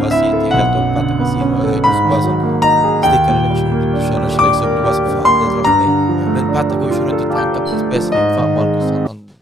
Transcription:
Already playing: D2 A2 D3 C4 F5
0.11 E4 E5
0.33 A4
0.51 B1 F#5
0.75 F#2
0.96 D3
1.19 B3
1.41 C#4
1.64 A4
1.84 G#2 B5
2.05 D#3
2.24 F#3
2.43 A#3
2.62 D#4 A#5
2.84 G#4
3.03 D#2 G5
3.28 A#2
3.50 G3
3.72 A#3
3.93 D4
4.17 G4
4.39 D4 D6
4.63 A#4
4.84 G4
5.06 D4
5.25 A#3 C6
5.47 G3
5.64 G2 A#5
5.86 D3
6.08 F3
6.27 A3
6.49 D4
6.70 G4
6.91 F4
7.12 A4
7.30 G4 F5 A5
7.36 D6 G6
7.53 D4
7.72 A3
7.94 F3
8.12 G#2 D#5
8.36 D#3
8.57 G#3
8.81 C4

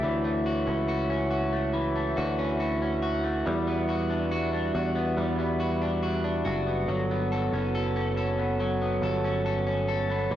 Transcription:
Already playing: A3 C#4 G4 E5
0.02 D2 E3 E4 F#4 C#5
0.24 A3
0.46 F#4
0.67 C#2 C#4
0.88 F#4
1.10 C#4
1.31 F#4
1.53 A3
1.73 E3
1.96 A3
2.17 D2 F#4
2.39 C#4
2.60 F#4
2.82 C#4
3.02 F#4
3.24 A3
3.45 E2 G3
3.67 B3
3.89 F#4
4.10 D4
4.31 F#4
4.53 D4
4.75 E2 F#4
4.96 B3
5.17 E2 G3
5.39 B3
5.60 F#4
5.82 D4
6.03 F#4
6.24 D4
6.45 F#1 F#4
6.67 B3
6.87 G1 F#3 B3 A4 C#5
7.11 B3
7.32 A4
7.53 F#1 C#4
7.75 A4
7.96 C#4
8.17 A4
8.38 B3
8.60 F#3
8.82 B3
9.02 G1 A4
9.24 C#4
9.46 A4
9.67 C#4
9.88 A4
10.10 B3
10.30 A1 E3 A3 E4 G4

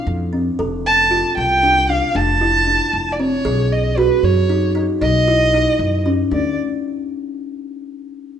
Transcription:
Already playing: D4
0.07 F2
0.33 C4
0.59 F1 A4
0.86 A5
1.11 F4
1.37 C2 G5
1.63 D4
1.89 D4 F5
2.15 F1 D4 A5
2.41 E4
2.67 D4
2.93 F1
3.12 D5
3.19 C4 C#5
3.45 B1 G#4
3.72 D#5
3.98 F#4 B4
4.23 F#2 C#5
4.49 D#4
4.75 D#4
5.01 B1 D#4 D#5
5.28 E4
5.54 D#4
5.79 F#2
6.06 C#4
6.31 D2 D4 D5

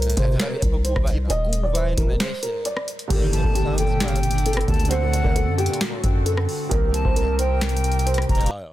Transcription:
Already playing: C2 A#4
0.02 closed hi-hat
0.10 closed hi-hat
0.17 C3 C5, kick, closed hi-hat
0.40 A#4, snare, clap, closed hi-hat
0.62 C2, kick, closed hi-hat
0.84 C5, closed hi-hat
0.96 C2, kick, cross-stick
1.07 closed hi-hat
1.30 D#1 D#5, closed hi-hat
1.53 closed hi-hat
1.63 D5
1.75 C5, closed hi-hat
1.98 D#1 A#4, kick, closed hi-hat
2.20 C5, snare, clap, closed hi-hat
2.43 A#4, closed hi-hat
2.65 D5, closed hi-hat
2.77 cross-stick
2.88 closed hi-hat, open hi-hat
2.99 closed hi-hat
3.08 G1 A#2 D3 A3 A#3 G4 A4, kick, closed hi-hat, crash, impact
3.12 A4
3.33 A5, closed hi-hat
3.44 G1 A4, kick
3.55 G4, closed hi-hat
3.78 A4 G5, closed hi-hat
4.00 G4, snare, clap, closed hi-hat
4.08 closed hi-hat
4.16 closed hi-hat
4.23 closed hi-hat
4.31 closed hi-hat
4.38 closed hi-hat
4.46 A4, closed hi-hat
4.53 cross-stick, closed hi-hat
4.61 closed hi-hat
4.67 D2 D3 A3 A#3 G4 A4 A5, kick, closed hi-hat
4.74 closed hi-hat
4.79 closed hi-hat
4.85 D3, closed hi-hat
4.90 A3 C4 F#4 A4 C5 F#5, closed hi-hat
5.13 closed hi-hat
5.24 D2 A#4, kick
5.35 A4, closed hi-hat
5.47 F#2
5.58 G4 G5, closed hi-hat
5.66 closed hi-hat
5.74 closed hi-hat
5.81 F#4, snare, clap, closed hi-hat
6.04 F#2, kick, closed hi-hat
6.26 A4, closed hi-hat
6.37 cross-stick
6.49 open hi-hat
6.69 C2 C3 D#3 A#3 C4 G4 A#4, kick, closed hi-hat
6.74 A#4
6.94 A5, closed hi-hat
7.05 C2 C5, kick
7.16 A#4, closed hi-hat
7.39 C5 G5, closed hi-hat
7.61 A#4, snare, clap, closed hi-hat
7.69 closed hi-hat
7.77 closed hi-hat
7.84 closed hi-hat
7.92 closed hi-hat
7.99 closed hi-hat
8.06 C5, closed hi-hat
8.14 cross-stick, closed hi-hat
8.22 closed hi-hat
8.29 D#1 A#5, kick, closed hi-hat
8.35 closed hi-hat
8.41 closed hi-hat
8.46 closed hi-hat

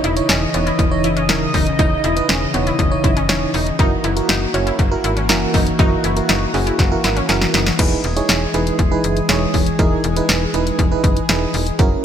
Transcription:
Already playing: C#3 E3 D#5
0.04 E1 E4, closed hi-hat
0.17 D#4 E4 C#5, closed hi-hat
0.29 E1 C#4, snare, closed hi-hat
0.54 E1 B3 D#4 E4 C#5, closed hi-hat
0.67 E4, closed hi-hat
0.79 E1, kick, closed hi-hat
0.91 D#4 E4 C#5
1.04 F#1 E4, closed hi-hat
1.17 C#4, closed hi-hat
1.29 E1 C#4 D#4 E4 A#4, snare, closed hi-hat
1.54 E1 D#4, kick, open hi-hat
1.67 closed hi-hat
1.79 E1 D#4 E4 D#5, kick, closed hi-hat
2.04 E1 E4, closed hi-hat
2.16 D#4 E4 B4, closed hi-hat
2.29 E1 C#4, snare, closed hi-hat
2.54 E1 B3 D#4 E4 C#5, closed hi-hat
2.67 E4, closed hi-hat
2.79 E1, kick, closed hi-hat
2.91 D#4 E4 C#5
3.04 F#1 E4, kick, closed hi-hat
3.17 C#4, closed hi-hat
3.29 E1 C#4 D#4 E4 C#5, snare, closed hi-hat
3.54 E1 D#4, open hi-hat
3.67 closed hi-hat
3.79 F#1 E3 A#3 D#4 E4 F#4 A#4, kick, closed hi-hat
4.04 F#1 E4, closed hi-hat
4.17 E4 F#4 A#4, closed hi-hat
4.29 F#1 D#4, snare, closed hi-hat
4.54 F#1 C#4 E4 F#4 C#5, closed hi-hat
4.67 E4, closed hi-hat
4.79 F#1, kick, closed hi-hat
4.91 E4 F#4 A#4
5.04 G#1 E4, closed hi-hat
5.17 C#4, closed hi-hat
5.29 F#1 C#4 E4 F#4 A#4, snare, closed hi-hat
5.54 F#1 D#4, kick, open hi-hat
5.67 closed hi-hat
5.79 F#1 D#4 E4 F#4 A#4, kick, closed hi-hat
6.04 F#1 E4, closed hi-hat
6.16 E4 F#4 A#4, closed hi-hat
6.29 F#1 D#4, snare, closed hi-hat
6.54 F#1 C#4 E4 F#4 G#4, open hi-hat
6.67 E4, closed hi-hat
6.79 F#1, kick, snare, closed hi-hat
6.92 E4 F#4 A#4
7.04 G#1 E4, snare, closed hi-hat
7.16 C#4, closed hi-hat
7.29 F#1 C#4 E4 F#4 A#4, snare, closed hi-hat
7.42 snare
7.54 F#1 D#4, snare, closed hi-hat
7.67 snare, closed hi-hat
7.79 E1 E3 G#3 D#4 E4 G#4 B4, kick, closed hi-hat, crash
8.04 E1, closed hi-hat
8.16 D#4 E4 G#4 C#5, closed hi-hat
8.29 E1, snare, closed hi-hat
8.54 E1 D#4 E4 G#4 B4, closed hi-hat
8.67 closed hi-hat
8.79 E1, kick, closed hi-hat
8.91 D#4 E4 G#4 B4
9.04 F#1, closed hi-hat
9.17 closed hi-hat
9.29 E1 D#4 E4 G#4 C#5, snare, closed hi-hat
9.54 E1, kick, open hi-hat
9.67 closed hi-hat
9.79 E1 D#4 E4 G#4 A#4, kick, closed hi-hat
10.04 E1, closed hi-hat
10.16 D#4 E4 G#4 B4, closed hi-hat
10.29 E1, snare, closed hi-hat
10.54 E1 D#4 E4 G#4 B4, closed hi-hat
10.67 closed hi-hat
10.79 E1, kick, closed hi-hat
10.91 D#4 E4 G#4 B4
11.04 F#1, kick, closed hi-hat
11.17 closed hi-hat
11.29 E1 D#4 E4 G#4 B4, snare, closed hi-hat
11.54 E1, open hi-hat
11.67 closed hi-hat
11.79 F#1 E3 A#3 C#4 E4 F#4 A#4, kick, closed hi-hat

